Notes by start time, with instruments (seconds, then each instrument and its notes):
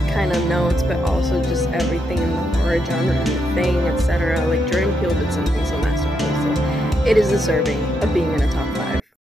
Already playing: ambient pad C3 D3 F3 A3 E4, analog synth bass D3, twelve-string acoustic guitar E4
0.16 floor tom
0.33 analog synth bass D2, twelve-string acoustic guitar D4, snare
0.70 analog synth bass D2, twelve-string acoustic guitar C4, kick, floor tom
1.07 analog synth bass C2, ambient pad C3 G3 D4, twelve-string acoustic guitar C4, kick, floor tom
1.44 twelve-string acoustic guitar B3
1.80 analog synth bass C2, twelve-string acoustic guitar C4, snare
2.16 analog synth bass E2, twelve-string acoustic guitar D4, floor tom
2.53 analog synth bass C2, twelve-string acoustic guitar E4, kick, floor tom
2.90 analog synth bass C3, twelve-string acoustic guitar E4
3.08 floor tom
3.26 analog synth bass C2, twelve-string acoustic guitar D4, snare
3.62 analog synth bass C2, twelve-string acoustic guitar C4, floor tom
3.99 analog synth bass D2, ambient pad C3 D3 F3 E4, twelve-string acoustic guitar C4, kick, floor tom
4.36 twelve-string acoustic guitar B3
4.72 analog synth bass D2, twelve-string acoustic guitar C4, snare
5.09 analog synth bass F2, twelve-string acoustic guitar D4, floor tom
5.46 analog synth bass D2, twelve-string acoustic guitar E4, kick, floor tom
5.82 analog synth bass D3, twelve-string acoustic guitar E4, kick
6.01 floor tom
6.19 analog synth bass D2, twelve-string acoustic guitar D4, snare
6.55 analog synth bass D2, twelve-string acoustic guitar C4, floor tom
6.92 analog synth bass C2, ambient pad C3 G3 A3 D4 E4, twelve-string acoustic guitar C4, kick, floor tom
7.29 twelve-string acoustic guitar B3
7.65 analog synth bass C2, twelve-string acoustic guitar C4, snare
8.01 analog synth bass E2, twelve-string acoustic guitar D4, floor tom
8.38 analog synth bass C2, twelve-string acoustic guitar E4, kick, floor tom
8.75 analog synth bass C3, twelve-string acoustic guitar E4
8.94 floor tom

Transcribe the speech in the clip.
kind of notes, but also just everything in the horror genre and the thing, etc. Like Jordan Peele did something so masterful, so it is deserving of being in a top five.